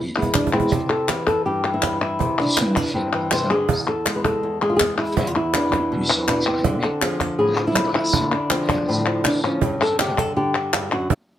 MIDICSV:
0, 0, Header, 1, 4, 480
1, 0, Start_track
1, 0, Tempo, 371058
1, 928, Time_signature, 4, 2, 24, 8
1, 14425, End_track
2, 0, Start_track
2, 0, Title_t, "Nylon-string guitar"
2, 0, Program_c, 0, 24
2, 215, Note_on_c, 0, 64, 49
2, 222, Note_on_c, 0, 59, 47
2, 228, Note_on_c, 0, 52, 41
2, 230, Note_on_c, 0, 56, 45
2, 435, Note_off_c, 0, 59, 0
2, 440, Note_on_c, 0, 62, 77
2, 669, Note_off_c, 0, 64, 0
2, 682, Note_off_c, 0, 56, 0
2, 682, Note_off_c, 0, 62, 0
2, 684, Note_off_c, 0, 52, 0
2, 685, Note_on_c, 0, 64, 52
2, 688, Note_on_c, 0, 59, 54
2, 688, Note_on_c, 0, 60, 82
2, 698, Note_on_c, 0, 56, 46
2, 699, Note_on_c, 0, 52, 44
2, 917, Note_off_c, 0, 64, 0
2, 918, Note_off_c, 0, 59, 0
2, 922, Note_on_c, 0, 48, 64
2, 923, Note_off_c, 0, 56, 0
2, 924, Note_off_c, 0, 52, 0
2, 1156, Note_on_c, 0, 69, 85
2, 1392, Note_on_c, 0, 52, 53
2, 1405, Note_off_c, 0, 48, 0
2, 1413, Note_off_c, 0, 69, 0
2, 1413, Note_on_c, 0, 67, 83
2, 1635, Note_off_c, 0, 67, 0
2, 1640, Note_on_c, 0, 69, 87
2, 1648, Note_off_c, 0, 60, 0
2, 1879, Note_off_c, 0, 69, 0
2, 1884, Note_on_c, 0, 67, 85
2, 1894, Note_on_c, 0, 43, 54
2, 2118, Note_off_c, 0, 52, 0
2, 2123, Note_on_c, 0, 52, 55
2, 2242, Note_off_c, 0, 67, 0
2, 2247, Note_on_c, 0, 64, 83
2, 2586, Note_off_c, 0, 64, 0
2, 2601, Note_on_c, 0, 64, 82
2, 2823, Note_off_c, 0, 43, 0
2, 2834, Note_on_c, 0, 48, 67
2, 2846, Note_on_c, 0, 60, 45
2, 3087, Note_off_c, 0, 60, 0
2, 3102, Note_on_c, 0, 62, 78
2, 3141, Note_off_c, 0, 52, 0
2, 3321, Note_off_c, 0, 48, 0
2, 3330, Note_on_c, 0, 52, 56
2, 3337, Note_off_c, 0, 62, 0
2, 3337, Note_on_c, 0, 60, 72
2, 3565, Note_off_c, 0, 64, 0
2, 3576, Note_off_c, 0, 60, 0
2, 3576, Note_on_c, 0, 62, 87
2, 3803, Note_on_c, 0, 43, 56
2, 3812, Note_off_c, 0, 62, 0
2, 3820, Note_on_c, 0, 60, 82
2, 4044, Note_off_c, 0, 52, 0
2, 4049, Note_on_c, 0, 52, 59
2, 4295, Note_on_c, 0, 48, 55
2, 4304, Note_on_c, 0, 72, 89
2, 4532, Note_off_c, 0, 48, 0
2, 4533, Note_on_c, 0, 68, 90
2, 4534, Note_off_c, 0, 52, 0
2, 4536, Note_off_c, 0, 72, 0
2, 4539, Note_on_c, 0, 50, 61
2, 4737, Note_off_c, 0, 43, 0
2, 4774, Note_off_c, 0, 50, 0
2, 4775, Note_off_c, 0, 60, 0
2, 4777, Note_on_c, 0, 40, 69
2, 5011, Note_off_c, 0, 68, 0
2, 5025, Note_on_c, 0, 69, 84
2, 5256, Note_on_c, 0, 56, 58
2, 5261, Note_off_c, 0, 69, 0
2, 5261, Note_on_c, 0, 68, 85
2, 5373, Note_off_c, 0, 68, 0
2, 5378, Note_on_c, 0, 71, 79
2, 5488, Note_off_c, 0, 71, 0
2, 5494, Note_on_c, 0, 69, 96
2, 5728, Note_off_c, 0, 40, 0
2, 5734, Note_on_c, 0, 40, 58
2, 5957, Note_off_c, 0, 56, 0
2, 5971, Note_off_c, 0, 69, 0
2, 5973, Note_on_c, 0, 56, 55
2, 5980, Note_on_c, 0, 68, 96
2, 6074, Note_on_c, 0, 65, 79
2, 6148, Note_off_c, 0, 68, 0
2, 6158, Note_off_c, 0, 65, 0
2, 6164, Note_on_c, 0, 68, 93
2, 6438, Note_off_c, 0, 68, 0
2, 6443, Note_on_c, 0, 64, 77
2, 6662, Note_off_c, 0, 56, 0
2, 6672, Note_off_c, 0, 40, 0
2, 6686, Note_off_c, 0, 64, 0
2, 6688, Note_on_c, 0, 40, 70
2, 6702, Note_on_c, 0, 64, 88
2, 6817, Note_off_c, 0, 64, 0
2, 6817, Note_on_c, 0, 65, 83
2, 6926, Note_off_c, 0, 65, 0
2, 6931, Note_on_c, 0, 64, 79
2, 7181, Note_on_c, 0, 52, 57
2, 7188, Note_on_c, 0, 62, 76
2, 7650, Note_off_c, 0, 64, 0
2, 7655, Note_on_c, 0, 47, 57
2, 7875, Note_off_c, 0, 52, 0
2, 7891, Note_on_c, 0, 52, 54
2, 7892, Note_off_c, 0, 47, 0
2, 8119, Note_off_c, 0, 62, 0
2, 8122, Note_on_c, 0, 47, 57
2, 8135, Note_on_c, 0, 62, 74
2, 8362, Note_off_c, 0, 47, 0
2, 8367, Note_on_c, 0, 48, 56
2, 8368, Note_off_c, 0, 62, 0
2, 8373, Note_on_c, 0, 60, 76
2, 8581, Note_off_c, 0, 52, 0
2, 8596, Note_off_c, 0, 48, 0
2, 8601, Note_on_c, 0, 50, 70
2, 8609, Note_off_c, 0, 40, 0
2, 8849, Note_on_c, 0, 69, 81
2, 9087, Note_on_c, 0, 53, 59
2, 9092, Note_off_c, 0, 69, 0
2, 9092, Note_on_c, 0, 68, 78
2, 9319, Note_off_c, 0, 68, 0
2, 9319, Note_on_c, 0, 69, 80
2, 9331, Note_off_c, 0, 60, 0
2, 9549, Note_off_c, 0, 69, 0
2, 9555, Note_on_c, 0, 68, 88
2, 9564, Note_on_c, 0, 45, 59
2, 9790, Note_off_c, 0, 53, 0
2, 9805, Note_on_c, 0, 53, 57
2, 9920, Note_off_c, 0, 68, 0
2, 9925, Note_on_c, 0, 64, 88
2, 10264, Note_off_c, 0, 64, 0
2, 10280, Note_on_c, 0, 64, 75
2, 10496, Note_off_c, 0, 50, 0
2, 10498, Note_off_c, 0, 45, 0
2, 10498, Note_off_c, 0, 53, 0
2, 10524, Note_on_c, 0, 50, 68
2, 10782, Note_on_c, 0, 62, 79
2, 11002, Note_on_c, 0, 53, 59
2, 11007, Note_on_c, 0, 60, 68
2, 11232, Note_off_c, 0, 62, 0
2, 11244, Note_off_c, 0, 64, 0
2, 11247, Note_on_c, 0, 62, 76
2, 11472, Note_off_c, 0, 60, 0
2, 11487, Note_on_c, 0, 60, 74
2, 11496, Note_on_c, 0, 45, 63
2, 11708, Note_off_c, 0, 53, 0
2, 11723, Note_on_c, 0, 53, 62
2, 11958, Note_off_c, 0, 62, 0
2, 11965, Note_off_c, 0, 53, 0
2, 11975, Note_on_c, 0, 52, 57
2, 11977, Note_on_c, 0, 62, 75
2, 12201, Note_off_c, 0, 62, 0
2, 12207, Note_on_c, 0, 61, 82
2, 12212, Note_off_c, 0, 52, 0
2, 12220, Note_on_c, 0, 53, 59
2, 12416, Note_off_c, 0, 50, 0
2, 12422, Note_off_c, 0, 45, 0
2, 12446, Note_off_c, 0, 60, 0
2, 12451, Note_on_c, 0, 43, 70
2, 12453, Note_off_c, 0, 53, 0
2, 12704, Note_on_c, 0, 69, 86
2, 12921, Note_on_c, 0, 50, 59
2, 12935, Note_off_c, 0, 69, 0
2, 12940, Note_on_c, 0, 67, 78
2, 13165, Note_off_c, 0, 61, 0
2, 13179, Note_off_c, 0, 67, 0
2, 13179, Note_on_c, 0, 69, 83
2, 13394, Note_off_c, 0, 50, 0
2, 13404, Note_off_c, 0, 69, 0
2, 13408, Note_on_c, 0, 50, 61
2, 13409, Note_on_c, 0, 67, 83
2, 13636, Note_off_c, 0, 50, 0
2, 13651, Note_on_c, 0, 50, 59
2, 13886, Note_off_c, 0, 43, 0
2, 13901, Note_on_c, 0, 43, 59
2, 14124, Note_off_c, 0, 43, 0
2, 14125, Note_off_c, 0, 67, 0
2, 14129, Note_on_c, 0, 42, 60
2, 14139, Note_on_c, 0, 66, 74
2, 14364, Note_off_c, 0, 42, 0
2, 14366, Note_off_c, 0, 50, 0
2, 14369, Note_off_c, 0, 66, 0
2, 14369, Note_on_c, 0, 40, 70
2, 14382, Note_on_c, 0, 64, 77
2, 14425, Note_off_c, 0, 40, 0
2, 14425, Note_off_c, 0, 64, 0
2, 14425, End_track
3, 0, Start_track
3, 0, Title_t, "Cajon"
3, 289, Note_on_c, 9, 36, 76
3, 418, Note_off_c, 9, 36, 0
3, 450, Note_on_c, 9, 36, 89
3, 580, Note_off_c, 9, 36, 0
3, 605, Note_on_c, 9, 36, 84
3, 734, Note_off_c, 9, 36, 0
3, 773, Note_on_c, 9, 36, 67
3, 902, Note_off_c, 9, 36, 0
3, 931, Note_on_c, 9, 36, 89
3, 1060, Note_off_c, 9, 36, 0
3, 1408, Note_on_c, 9, 38, 85
3, 1537, Note_off_c, 9, 38, 0
3, 1652, Note_on_c, 9, 36, 72
3, 1652, Note_on_c, 9, 38, 29
3, 1781, Note_off_c, 9, 36, 0
3, 1781, Note_off_c, 9, 38, 0
3, 2131, Note_on_c, 9, 38, 25
3, 2261, Note_off_c, 9, 38, 0
3, 2367, Note_on_c, 9, 36, 59
3, 2367, Note_on_c, 9, 38, 87
3, 2497, Note_off_c, 9, 36, 0
3, 2497, Note_off_c, 9, 38, 0
3, 2850, Note_on_c, 9, 36, 85
3, 2979, Note_off_c, 9, 36, 0
3, 3328, Note_on_c, 9, 38, 84
3, 3457, Note_off_c, 9, 38, 0
3, 3577, Note_on_c, 9, 36, 76
3, 3707, Note_off_c, 9, 36, 0
3, 4286, Note_on_c, 9, 38, 90
3, 4415, Note_off_c, 9, 38, 0
3, 4769, Note_on_c, 9, 36, 87
3, 4898, Note_off_c, 9, 36, 0
3, 5246, Note_on_c, 9, 38, 84
3, 5376, Note_off_c, 9, 38, 0
3, 5490, Note_on_c, 9, 36, 70
3, 5620, Note_off_c, 9, 36, 0
3, 6215, Note_on_c, 9, 36, 60
3, 6215, Note_on_c, 9, 38, 92
3, 6345, Note_off_c, 9, 36, 0
3, 6345, Note_off_c, 9, 38, 0
3, 6685, Note_on_c, 9, 36, 92
3, 6814, Note_off_c, 9, 36, 0
3, 7161, Note_on_c, 9, 38, 93
3, 7290, Note_off_c, 9, 38, 0
3, 7407, Note_on_c, 9, 36, 74
3, 7407, Note_on_c, 9, 38, 31
3, 7537, Note_off_c, 9, 36, 0
3, 7537, Note_off_c, 9, 38, 0
3, 8125, Note_on_c, 9, 38, 82
3, 8255, Note_off_c, 9, 38, 0
3, 8594, Note_on_c, 9, 36, 89
3, 8723, Note_off_c, 9, 36, 0
3, 9083, Note_on_c, 9, 38, 91
3, 9212, Note_off_c, 9, 38, 0
3, 9318, Note_on_c, 9, 36, 75
3, 9318, Note_on_c, 9, 38, 31
3, 9447, Note_off_c, 9, 36, 0
3, 9447, Note_off_c, 9, 38, 0
3, 9553, Note_on_c, 9, 38, 27
3, 9682, Note_off_c, 9, 38, 0
3, 10029, Note_on_c, 9, 38, 94
3, 10158, Note_off_c, 9, 38, 0
3, 10520, Note_on_c, 9, 36, 92
3, 10649, Note_off_c, 9, 36, 0
3, 10997, Note_on_c, 9, 38, 88
3, 11126, Note_off_c, 9, 38, 0
3, 11239, Note_on_c, 9, 36, 77
3, 11369, Note_off_c, 9, 36, 0
3, 11482, Note_on_c, 9, 38, 26
3, 11611, Note_off_c, 9, 38, 0
3, 11953, Note_on_c, 9, 38, 84
3, 12083, Note_off_c, 9, 38, 0
3, 12438, Note_on_c, 9, 36, 92
3, 12567, Note_off_c, 9, 36, 0
3, 12922, Note_on_c, 9, 38, 90
3, 13051, Note_off_c, 9, 38, 0
3, 13166, Note_on_c, 9, 36, 76
3, 13296, Note_off_c, 9, 36, 0
3, 13405, Note_on_c, 9, 38, 28
3, 13534, Note_off_c, 9, 38, 0
3, 13884, Note_on_c, 9, 38, 89
3, 14013, Note_off_c, 9, 38, 0
3, 14360, Note_on_c, 9, 36, 92
3, 14425, Note_off_c, 9, 36, 0
3, 14425, End_track
4, 0, Start_track
4, 0, Title_t, "Drums"
4, 440, Note_on_c, 9, 39, 80
4, 569, Note_off_c, 9, 39, 0
4, 1402, Note_on_c, 9, 39, 74
4, 1532, Note_off_c, 9, 39, 0
4, 2357, Note_on_c, 9, 39, 73
4, 2487, Note_off_c, 9, 39, 0
4, 3328, Note_on_c, 9, 39, 80
4, 3457, Note_off_c, 9, 39, 0
4, 4285, Note_on_c, 9, 39, 75
4, 4414, Note_off_c, 9, 39, 0
4, 5256, Note_on_c, 9, 39, 81
4, 5386, Note_off_c, 9, 39, 0
4, 6206, Note_on_c, 9, 39, 83
4, 6336, Note_off_c, 9, 39, 0
4, 7167, Note_on_c, 9, 39, 77
4, 7297, Note_off_c, 9, 39, 0
4, 8126, Note_on_c, 9, 39, 75
4, 8255, Note_off_c, 9, 39, 0
4, 9079, Note_on_c, 9, 39, 77
4, 9208, Note_off_c, 9, 39, 0
4, 10037, Note_on_c, 9, 39, 76
4, 10167, Note_off_c, 9, 39, 0
4, 10999, Note_on_c, 9, 39, 78
4, 11128, Note_off_c, 9, 39, 0
4, 11968, Note_on_c, 9, 39, 80
4, 12097, Note_off_c, 9, 39, 0
4, 12928, Note_on_c, 9, 39, 76
4, 13057, Note_off_c, 9, 39, 0
4, 13885, Note_on_c, 9, 39, 79
4, 14014, Note_off_c, 9, 39, 0
4, 14425, End_track
0, 0, End_of_file